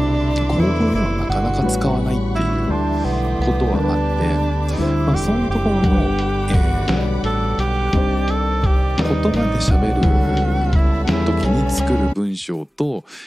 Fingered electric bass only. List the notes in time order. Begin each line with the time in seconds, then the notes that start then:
Already playing: C2
0.59 E2
0.93 F#1
1.29 G1
1.64 A1
2.69 D2
3.04 B1
3.39 C2
3.73 D2
4.79 D2
5.14 E1
5.48 F#1
5.84 G1
6.89 B1
7.23 A1
7.58 B1
7.93 C2
8.98 D#2
9.32 A1
9.68 B1
10.03 C#2
11.08 E2
11.43 B1
11.78 C#2